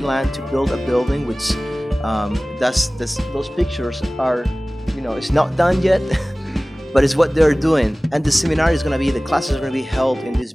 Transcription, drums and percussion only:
0.04 snare soft
0.14 snare soft
0.24 kick loud
0.24 snare soft
0.46 snare soft
0.66 kick medium
0.66 snare loud
0.66 hi-hat pedal medium
0.87 snare soft
0.98 snare soft
1.08 kick loud
1.08 snare soft
1.29 snare soft
1.40 snare soft
1.50 kick medium
1.50 snare loud
1.50 hi-hat pedal medium
1.71 snare soft
1.92 kick medium
1.92 snare soft
2.13 snare soft
2.24 snare soft
2.34 kick medium
2.34 snare medium
2.34 hi-hat pedal medium
2.56 snare soft
2.67 snare soft
2.76 kick medium
2.76 snare soft
2.98 snare soft
3.08 snare soft
3.19 kick medium
3.19 snare medium
3.19 hi-hat pedal medium
3.40 snare soft
3.51 snare soft
3.60 kick loud
3.60 snare soft
3.82 snare soft
3.93 snare soft
4.03 kick medium
4.03 snare loud
4.03 hi-hat pedal medium
4.24 snare soft
4.35 snare soft
4.46 kick medium
4.46 snare soft
4.67 snare soft
4.78 snare soft
4.88 kick medium
4.88 snare loud
4.88 hi-hat pedal medium
5.09 snare soft
5.20 snare soft
5.30 kick loud
5.30 snare soft
5.51 snare soft
5.61 snare soft
5.71 kick medium
5.71 snare medium
5.71 hi-hat pedal medium
5.92 snare soft
6.03 snare soft
6.13 kick medium
6.13 snare soft
6.35 snare soft
6.44 snare soft
6.56 kick medium
6.56 snare medium
6.56 hi-hat pedal medium
6.77 snare soft
6.87 snare soft
6.97 kick loud
6.97 snare soft
7.18 snare soft
7.29 snare soft
7.40 kick medium
7.40 snare medium
7.40 hi-hat pedal medium
7.61 snare soft
7.72 snare soft
7.82 kick medium
7.82 snare soft
7.93 snare soft
8.04 high tom medium
8.14 high tom medium
8.25 kick medium
8.25 hi-hat pedal medium
8.25 mid tom medium
8.35 mid tom medium
8.45 floor tom medium
8.55 floor tom medium
8.66 kick medium
8.66 snare soft
8.66 crash medium
8.87 snare soft
9.08 kick medium
9.08 snare loud
9.08 hi-hat pedal medium
9.29 snare soft
9.50 kick loud
9.50 snare soft
9.62 snare soft
9.72 snare soft
9.93 kick medium
9.93 snare loud
9.93 hi-hat pedal medium
10.14 snare soft
10.34 kick loud
10.34 snare soft

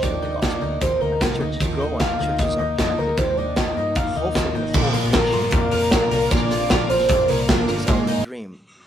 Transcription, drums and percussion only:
0.03 kick medium
0.03 closed hi-hat medium
0.42 kick medium
0.42 snare medium
0.42 closed hi-hat medium
0.81 kick medium
0.81 closed hi-hat medium
1.21 kick medium
1.21 snare loud
1.21 closed hi-hat medium
1.60 kick loud
1.60 closed hi-hat medium
2.00 kick medium
2.00 snare medium
2.00 closed hi-hat medium
2.39 kick loud
2.39 closed hi-hat medium
2.79 kick medium
2.79 snare loud
2.79 closed hi-hat medium
3.17 kick loud
3.17 closed hi-hat medium
3.56 kick medium
3.56 snare medium
3.56 closed hi-hat medium
3.95 kick loud
3.95 closed hi-hat medium
4.35 kick medium
4.35 snare loud
4.35 closed hi-hat medium
4.74 kick loud
4.74 crash medium
4.94 open hi-hat medium
5.13 kick loud
5.13 snare loud
5.13 closed hi-hat medium
5.32 open hi-hat medium
5.51 kick loud
5.51 closed hi-hat medium
5.71 open hi-hat medium
5.91 kick loud
5.91 snare loud
5.91 closed hi-hat medium
6.11 open hi-hat medium
6.31 kick loud
6.31 closed hi-hat medium
6.51 open hi-hat medium
6.70 kick loud
6.70 snare loud
6.70 closed hi-hat medium
6.90 open hi-hat medium
7.09 kick loud
7.09 closed hi-hat medium
7.28 open hi-hat medium
7.49 kick loud
7.49 snare loud
7.49 closed hi-hat medium
7.69 open hi-hat medium
7.88 kick loud
7.88 closed hi-hat medium
8.07 open hi-hat medium

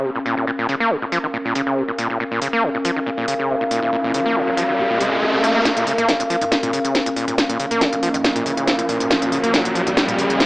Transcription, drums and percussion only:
0.26 open hi-hat loud
0.69 open hi-hat loud
1.12 open hi-hat loud
1.55 open hi-hat loud
1.98 open hi-hat loud
2.42 open hi-hat loud
2.85 open hi-hat loud
3.28 open hi-hat loud
3.71 open hi-hat loud
4.14 open hi-hat loud
4.57 open hi-hat loud
5.01 open hi-hat loud
5.44 open hi-hat loud
5.65 snare soft
5.65 closed hi-hat medium
5.77 closed hi-hat medium
5.87 open hi-hat loud
5.98 closed hi-hat medium
5.98 mid tom medium
6.09 snare soft
6.09 closed hi-hat medium
6.20 closed hi-hat medium
6.30 open hi-hat loud
6.42 closed hi-hat medium
6.42 mid tom medium
6.52 snare soft
6.52 closed hi-hat medium
6.63 closed hi-hat medium
6.63 mid tom medium
6.73 open hi-hat loud
6.85 closed hi-hat medium
6.95 snare soft
6.95 closed hi-hat medium
7.06 closed hi-hat medium
7.17 open hi-hat loud
7.28 closed hi-hat medium
7.28 mid tom medium
7.38 snare medium
7.38 closed hi-hat medium
7.50 closed hi-hat medium
7.60 open hi-hat loud
7.71 closed hi-hat medium
7.71 mid tom medium
7.81 snare medium
7.81 closed hi-hat medium
7.93 closed hi-hat medium
8.03 open hi-hat loud
8.14 closed hi-hat medium
8.14 mid tom medium
8.24 snare medium
8.24 closed hi-hat medium
8.36 closed hi-hat medium
8.36 mid tom medium
8.46 open hi-hat loud
8.57 closed hi-hat medium
8.67 snare medium
8.67 closed hi-hat medium
8.79 closed hi-hat medium
8.89 open hi-hat loud
9.00 closed hi-hat medium
9.00 mid tom medium
9.11 snare medium
9.11 closed hi-hat medium
9.22 closed hi-hat medium
9.32 open hi-hat loud
9.44 closed hi-hat medium
9.44 mid tom medium
9.54 snare medium
9.54 closed hi-hat medium
9.65 closed hi-hat medium
9.75 open hi-hat loud
9.87 closed hi-hat medium
9.87 mid tom medium
9.97 snare medium
9.97 closed hi-hat medium
10.08 closed hi-hat medium
10.08 mid tom loud
10.19 open hi-hat loud
10.30 closed hi-hat medium
10.40 snare medium
10.40 closed hi-hat medium

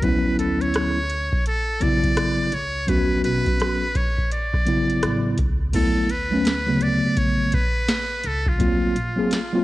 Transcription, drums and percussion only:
0.02 kick loud
0.02 closed hi-hat medium
0.39 closed hi-hat medium
0.61 closed hi-hat soft
0.74 cross-stick loud
0.74 closed hi-hat medium
1.10 closed hi-hat medium
1.32 kick medium
1.46 closed hi-hat medium
1.81 kick medium
1.81 closed hi-hat medium
2.03 kick medium
2.03 closed hi-hat medium
2.17 cross-stick loud
2.17 closed hi-hat loud
2.52 closed hi-hat medium
2.88 kick loud
2.88 closed hi-hat medium
3.24 closed hi-hat medium
3.46 kick medium
3.46 closed hi-hat soft
3.60 cross-stick loud
3.60 closed hi-hat medium
3.95 kick loud
3.95 closed hi-hat medium
4.18 kick medium
4.31 closed hi-hat medium
4.53 kick medium
4.53 cross-stick soft
4.66 closed hi-hat medium
4.90 closed hi-hat medium
5.03 cross-stick loud
5.03 closed hi-hat loud
5.37 kick medium
5.37 closed hi-hat medium
5.73 kick loud
5.73 closed hi-hat medium
5.73 crash medium
6.09 closed hi-hat medium
6.45 snare loud
6.45 closed hi-hat medium
6.81 closed hi-hat medium
7.17 kick medium
7.17 closed hi-hat medium
7.52 kick loud
7.52 closed hi-hat medium
7.88 snare loud
7.88 closed hi-hat loud
8.24 closed hi-hat medium
8.46 kick medium
8.60 kick loud
8.60 closed hi-hat medium
8.96 closed hi-hat medium
9.31 snare loud
9.31 closed hi-hat medium

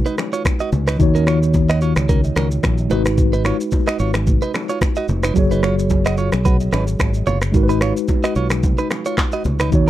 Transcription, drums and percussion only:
0.06 shaker medium
0.18 finger snap medium
0.18 cross-stick medium
0.18 low bongo medium
0.18 shaker medium
0.33 shaker medium
0.45 finger snap medium
0.45 kick loud
0.45 cross-stick loud
0.45 high bongo medium
0.45 shaker medium
0.60 shaker medium
0.72 high bongo medium
0.72 low conga medium
0.72 shaker soft
0.87 finger snap medium
0.87 cross-stick medium
0.87 shaker medium
1.00 kick loud
1.00 low conga medium
1.00 shaker medium
1.16 shaker medium
1.27 finger snap medium
1.27 cross-stick medium
1.27 low bongo medium
1.27 shaker medium
1.43 shaker medium
1.54 kick medium
1.54 high bongo medium
1.54 shaker medium
1.69 finger snap medium
1.69 cross-stick medium
1.69 shaker medium
1.81 shaker medium
1.96 finger snap medium
1.96 cross-stick medium
1.96 low bongo medium
1.96 shaker medium
2.09 kick loud
2.09 low conga medium
2.09 shaker medium
2.24 shaker medium
2.36 finger snap medium
2.36 cross-stick medium
2.36 low bongo medium
2.36 shaker medium
2.51 shaker medium
2.63 finger snap medium
2.63 kick medium
2.63 cross-stick loud
2.63 high bongo medium
2.63 shaker medium
2.78 shaker medium
2.90 high bongo medium
2.90 low conga medium
2.90 shaker medium
3.06 finger snap medium
3.06 cross-stick medium
3.06 shaker medium
3.18 kick loud
3.18 low conga medium
3.18 shaker medium
3.33 shaker medium
3.45 finger snap medium
3.45 cross-stick medium
3.45 low bongo medium
3.45 shaker medium
3.61 shaker medium
3.71 kick medium
3.71 high bongo medium
3.71 shaker medium
3.87 finger snap medium
3.87 cross-stick medium
3.87 shaker medium
3.99 shaker medium
4.14 finger snap medium
4.14 cross-stick loud
4.14 low bongo medium
4.14 shaker medium
4.27 kick loud
4.27 low conga medium
4.27 shaker medium
4.42 shaker medium
4.54 finger snap medium
4.54 cross-stick medium
4.54 low bongo medium
4.54 shaker medium
4.69 shaker medium
4.81 finger snap medium
4.81 kick medium
4.81 cross-stick loud
4.81 high bongo medium
4.81 shaker medium
4.96 shaker medium
5.08 high bongo medium
5.08 low conga medium
5.08 shaker medium
5.23 finger snap medium
5.23 cross-stick medium
5.23 shaker medium
5.36 kick loud
5.36 low conga medium
5.36 shaker medium
5.51 shaker medium
5.63 finger snap medium
5.63 cross-stick medium
5.63 low bongo medium
5.63 shaker medium
5.79 shaker medium
5.90 kick medium
5.90 high bongo medium
5.90 shaker medium
6.05 finger snap medium
6.05 cross-stick medium
6.05 shaker medium
6.17 shaker medium
6.32 finger snap medium
6.32 cross-stick medium
6.32 low bongo medium
6.32 shaker medium
6.45 kick loud
6.45 low conga medium
6.45 shaker medium
6.60 shaker medium
6.72 finger snap medium
6.72 cross-stick medium
6.72 low bongo medium
6.72 shaker medium
6.87 shaker medium
7.00 finger snap medium
7.00 kick medium
7.00 cross-stick loud
7.00 high bongo medium
7.00 shaker medium
7.14 shaker medium
7.26 high bongo medium
7.26 low conga medium
7.26 shaker medium
7.41 finger snap medium
7.41 cross-stick medium
7.41 shaker medium
7.54 kick loud
7.54 low conga medium
7.54 shaker medium
7.70 shaker medium
7.81 finger snap medium
7.81 cross-stick medium
7.81 low bongo medium
7.81 shaker medium
7.97 shaker medium
8.08 kick medium
8.08 high bongo medium
8.08 shaker medium
8.24 finger snap medium
8.24 cross-stick medium
8.24 shaker medium
8.35 shaker medium
8.50 finger snap medium
8.50 cross-stick loud
8.50 low bongo medium
8.50 shaker medium
8.63 kick loud
8.63 low conga medium
8.63 shaker medium
8.78 shaker medium
8.90 finger snap medium
8.90 cross-stick medium
8.90 low bongo medium
8.90 shaker medium
9.06 shaker medium
9.18 finger snap medium
9.18 kick medium
9.18 cross-stick loud
9.18 clap loud
9.18 high bongo medium
9.18 shaker medium
9.32 shaker medium
9.44 high bongo medium
9.44 low conga medium
9.44 shaker medium
9.60 finger snap medium
9.60 cross-stick loud
9.60 shaker medium
9.72 kick loud
9.72 low conga medium
9.72 shaker medium

